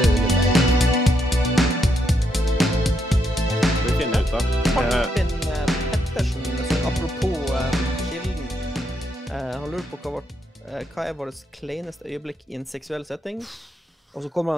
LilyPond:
<<
  \new Staff \with { instrumentName = "String machine" } { \time 4/4 \key e \minor \tempo 4 = 117 << { <b b' a''>1 | e''1~ | e''1 | <b a''>1~ |
<b a''>1 | e''1~ | e''1 | } \\ { <d'' fis''>1 | <a' c''>1 | <g' b'>1 | <d'' fis''>1~ |
<d'' fis''>1 | <a' c''>1 | <g' b'>1 | } >> }
  \new Staff \with { instrumentName = "Analog synth bass" } { \clef bass \time 4/4 \key e \minor fis,,8 fis,,8 b,,16 b,,16 b,,16 r16 b,,8 b,,16 b,,16 b,,16 r16 b,,8 | a,,8 a,,8 a,,16 a,,16 a,,16 r16 a,,8 a,,16 a,16 a,,8 a,,16 r16 | e,,8 b,,8 e,,16 e,,16 e,,16 r16 e,,8 e,,16 e,,16 e,,8 e,,8 | b,,8 b,,8 b,,16 b,,16 b,,16 r16 b,,8 b,,16 fis,,16 b,,8 b,,16 r16 |
fis,,8 fis,,8 b,,16 b,,16 b,,16 r16 b,,8 b,,16 b,,16 b,,16 r16 b,,8 | a,,8 a,,8 a,,16 a,,16 a,,16 r16 a,,8 a,,16 a,16 a,,8 a,,16 r16 | e,,8 b,,8 e,,16 e,,16 e,,16 r16 e,,8 e,,16 e,,16 e,,8 e,,8 | }
  \new DrumStaff \with { instrumentName = "Drums" } \drummode { \time 4/4 <hh bd>16 hh16 hh16 hh16 <hh sn>16 hh16 hh16 hh16 <hh bd>16 hh16 hh16 hh16 <hh sn>16 hh16 <hh bd>16 hh16 | <hh bd>16 hh16 hh16 hh16 <hh sn>16 hh16 <hh bd>16 hh16 <hh bd>16 hh16 hh16 hh16 <hh sn>16 hh16 hh16 hh16 | <hh bd>16 hh16 hh16 hh16 <hh sn>16 hh16 hh16 hh16 <hh bd>16 hh16 <hh bd>16 hh16 <hh sn>16 hh16 <hh bd>16 hh16 | <hh bd>16 hh16 hh16 hh16 <hh sn>16 hh16 <hh bd>16 hh16 <hh bd>16 hh16 hh16 hh16 <hh sn>16 hh16 hh16 hh16 |
<hh bd>16 hh16 hh16 hh16 <hh sn>16 hh16 hh16 hh16 <hh bd>16 hh16 hh16 hh16 <hh sn>16 hh16 <hh bd>16 hh16 | <hh bd>16 hh16 hh16 hh16 <hh sn>16 hh16 <hh bd>16 hh16 <hh bd>16 hh16 hh16 hh16 <hh sn>16 hh16 hh16 hh16 | <hh bd>16 hh16 hh16 hh16 <hh sn>16 hh16 hh16 hh16 <hh bd>16 hh16 <hh bd>16 hh16 <hh sn>16 hh16 <hh bd>16 hh16 | }
>>